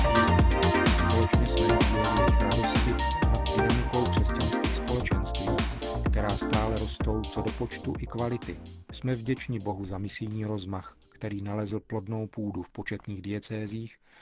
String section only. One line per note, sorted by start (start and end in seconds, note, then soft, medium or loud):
0.00 0.14 D#3 medium
0.00 0.13 D5 medium
0.00 1.30 A#5 loud
0.16 1.32 F4 medium
0.16 1.32 D#5 medium
1.34 2.97 A3 medium
1.34 2.97 D5 medium
1.34 2.97 A#5 medium
2.99 3.92 D#3 medium
2.99 3.92 D5 medium
2.99 5.09 A#5 medium
3.93 5.10 F4 medium
3.93 5.10 D#5 medium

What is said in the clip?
církví. Společně jsme sdíleli jejich radosti nad dynamikou křesťanských společenství, která stále rostou co do počtu i kvality. Jsme vděční Bohu za misijní rozmach, který nalezl plodnou půdu v početných diecézích